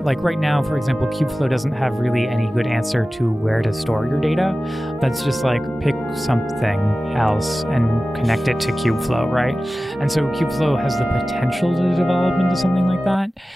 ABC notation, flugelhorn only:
X:1
M:4/4
L:1/16
Q:1/4=73
K:Ab
V:1 name="Flugelhorn"
c6 B2 A4 E2 F2 | G6 A2 B c2 z B A3 | B6 A2 G4 E2 G2 | B4 f4 e2 f4 e2 |]